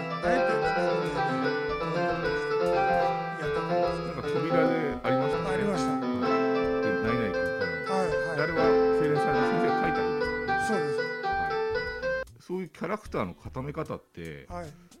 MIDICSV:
0, 0, Header, 1, 2, 480
1, 0, Start_track
1, 0, Key_signature, 0, "minor"
1, 0, Tempo, 522648
1, 2266, Tempo, 540541
1, 2746, Time_signature, 12, 3, 24, 8
1, 6586, Tempo, 518583
1, 11118, End_track
2, 0, Start_track
2, 0, Title_t, "Harpsichord"
2, 0, Program_c, 0, 6
2, 0, Note_on_c, 0, 52, 60
2, 0, Note_on_c, 0, 76, 81
2, 96, Note_on_c, 0, 74, 69
2, 113, Note_off_c, 0, 76, 0
2, 124, Note_off_c, 0, 52, 0
2, 210, Note_on_c, 0, 53, 59
2, 322, Note_on_c, 0, 55, 56
2, 332, Note_off_c, 0, 53, 0
2, 341, Note_off_c, 0, 74, 0
2, 348, Note_on_c, 0, 72, 68
2, 444, Note_on_c, 0, 57, 56
2, 447, Note_off_c, 0, 55, 0
2, 550, Note_off_c, 0, 72, 0
2, 566, Note_on_c, 0, 55, 56
2, 568, Note_off_c, 0, 57, 0
2, 590, Note_on_c, 0, 71, 71
2, 688, Note_off_c, 0, 55, 0
2, 693, Note_on_c, 0, 53, 51
2, 791, Note_off_c, 0, 71, 0
2, 794, Note_on_c, 0, 52, 51
2, 812, Note_off_c, 0, 53, 0
2, 820, Note_on_c, 0, 69, 70
2, 921, Note_off_c, 0, 52, 0
2, 927, Note_on_c, 0, 50, 53
2, 1024, Note_off_c, 0, 69, 0
2, 1048, Note_off_c, 0, 50, 0
2, 1058, Note_on_c, 0, 52, 55
2, 1078, Note_on_c, 0, 67, 65
2, 1173, Note_off_c, 0, 52, 0
2, 1174, Note_on_c, 0, 48, 58
2, 1290, Note_off_c, 0, 48, 0
2, 1301, Note_on_c, 0, 50, 57
2, 1307, Note_off_c, 0, 67, 0
2, 1331, Note_on_c, 0, 71, 74
2, 1521, Note_off_c, 0, 71, 0
2, 1556, Note_on_c, 0, 74, 68
2, 1560, Note_off_c, 0, 50, 0
2, 1658, Note_on_c, 0, 52, 48
2, 1773, Note_off_c, 0, 52, 0
2, 1785, Note_on_c, 0, 53, 50
2, 1789, Note_off_c, 0, 74, 0
2, 1803, Note_on_c, 0, 72, 63
2, 1898, Note_off_c, 0, 53, 0
2, 1917, Note_on_c, 0, 52, 47
2, 1999, Note_off_c, 0, 72, 0
2, 2025, Note_off_c, 0, 52, 0
2, 2045, Note_on_c, 0, 50, 52
2, 2062, Note_on_c, 0, 71, 68
2, 2285, Note_off_c, 0, 71, 0
2, 2300, Note_off_c, 0, 50, 0
2, 2301, Note_on_c, 0, 69, 69
2, 2383, Note_on_c, 0, 53, 47
2, 2489, Note_off_c, 0, 69, 0
2, 2491, Note_on_c, 0, 55, 49
2, 2497, Note_off_c, 0, 53, 0
2, 2523, Note_on_c, 0, 67, 62
2, 2612, Note_off_c, 0, 55, 0
2, 2627, Note_on_c, 0, 53, 49
2, 2720, Note_off_c, 0, 67, 0
2, 2734, Note_on_c, 0, 52, 51
2, 2741, Note_off_c, 0, 53, 0
2, 2757, Note_on_c, 0, 67, 72
2, 3001, Note_off_c, 0, 52, 0
2, 3113, Note_on_c, 0, 50, 49
2, 3228, Note_off_c, 0, 50, 0
2, 3233, Note_on_c, 0, 52, 44
2, 3348, Note_off_c, 0, 52, 0
2, 3351, Note_on_c, 0, 53, 48
2, 3372, Note_off_c, 0, 67, 0
2, 3468, Note_off_c, 0, 53, 0
2, 3471, Note_on_c, 0, 52, 52
2, 3494, Note_on_c, 0, 68, 48
2, 3732, Note_off_c, 0, 52, 0
2, 3834, Note_on_c, 0, 50, 46
2, 3943, Note_on_c, 0, 52, 47
2, 3949, Note_off_c, 0, 50, 0
2, 4064, Note_off_c, 0, 52, 0
2, 4069, Note_on_c, 0, 48, 52
2, 4187, Note_on_c, 0, 47, 53
2, 4188, Note_off_c, 0, 48, 0
2, 4454, Note_off_c, 0, 47, 0
2, 4555, Note_on_c, 0, 48, 44
2, 4674, Note_off_c, 0, 48, 0
2, 4701, Note_on_c, 0, 50, 53
2, 4719, Note_off_c, 0, 68, 0
2, 4806, Note_on_c, 0, 52, 45
2, 4808, Note_off_c, 0, 50, 0
2, 4920, Note_off_c, 0, 52, 0
2, 4925, Note_on_c, 0, 50, 46
2, 5099, Note_off_c, 0, 50, 0
2, 5169, Note_on_c, 0, 48, 50
2, 5342, Note_off_c, 0, 48, 0
2, 5419, Note_on_c, 0, 47, 44
2, 5587, Note_off_c, 0, 47, 0
2, 5596, Note_on_c, 0, 48, 46
2, 5606, Note_on_c, 0, 57, 45
2, 5625, Note_on_c, 0, 60, 44
2, 5634, Note_on_c, 0, 64, 43
2, 5675, Note_on_c, 0, 76, 79
2, 5891, Note_on_c, 0, 74, 86
2, 5895, Note_off_c, 0, 76, 0
2, 6087, Note_off_c, 0, 74, 0
2, 6137, Note_on_c, 0, 72, 73
2, 6329, Note_off_c, 0, 72, 0
2, 6357, Note_on_c, 0, 74, 76
2, 6554, Note_off_c, 0, 74, 0
2, 6591, Note_on_c, 0, 72, 80
2, 6831, Note_off_c, 0, 72, 0
2, 6842, Note_on_c, 0, 71, 89
2, 7041, Note_off_c, 0, 71, 0
2, 7078, Note_on_c, 0, 69, 74
2, 7312, Note_on_c, 0, 72, 67
2, 7314, Note_off_c, 0, 69, 0
2, 7515, Note_off_c, 0, 72, 0
2, 7558, Note_on_c, 0, 71, 85
2, 7712, Note_off_c, 0, 48, 0
2, 7723, Note_on_c, 0, 48, 53
2, 7728, Note_off_c, 0, 57, 0
2, 7739, Note_on_c, 0, 57, 47
2, 7742, Note_off_c, 0, 60, 0
2, 7746, Note_off_c, 0, 64, 0
2, 7753, Note_on_c, 0, 60, 47
2, 7765, Note_on_c, 0, 64, 44
2, 7794, Note_off_c, 0, 71, 0
2, 7801, Note_on_c, 0, 69, 81
2, 8206, Note_off_c, 0, 69, 0
2, 8272, Note_on_c, 0, 67, 78
2, 8438, Note_on_c, 0, 50, 52
2, 8452, Note_on_c, 0, 59, 40
2, 8455, Note_off_c, 0, 48, 0
2, 8464, Note_off_c, 0, 57, 0
2, 8470, Note_on_c, 0, 62, 44
2, 8471, Note_off_c, 0, 60, 0
2, 8477, Note_off_c, 0, 64, 0
2, 8511, Note_off_c, 0, 67, 0
2, 8516, Note_on_c, 0, 65, 74
2, 8717, Note_off_c, 0, 65, 0
2, 8760, Note_on_c, 0, 67, 83
2, 8994, Note_off_c, 0, 67, 0
2, 9007, Note_on_c, 0, 69, 77
2, 9204, Note_off_c, 0, 69, 0
2, 9248, Note_on_c, 0, 71, 84
2, 9444, Note_off_c, 0, 71, 0
2, 9499, Note_on_c, 0, 67, 84
2, 9690, Note_off_c, 0, 67, 0
2, 9726, Note_on_c, 0, 69, 71
2, 9923, Note_off_c, 0, 69, 0
2, 9964, Note_on_c, 0, 71, 90
2, 10160, Note_off_c, 0, 71, 0
2, 10197, Note_on_c, 0, 67, 74
2, 10395, Note_off_c, 0, 67, 0
2, 10446, Note_on_c, 0, 69, 67
2, 10641, Note_off_c, 0, 69, 0
2, 10673, Note_on_c, 0, 71, 78
2, 10875, Note_off_c, 0, 71, 0
2, 10931, Note_on_c, 0, 72, 92
2, 11118, Note_off_c, 0, 50, 0
2, 11118, Note_off_c, 0, 59, 0
2, 11118, Note_off_c, 0, 62, 0
2, 11118, Note_off_c, 0, 72, 0
2, 11118, End_track
0, 0, End_of_file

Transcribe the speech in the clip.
あえて中居君の絵でこうなりましたっていうのをやってたんですけどなんか扉でありましたよね。ありましたはい。で、何々君からの、はいはいであれは精錬された先生が描いた絵でしたよね。そうですはい。そういうキャラクターの固め方って、はい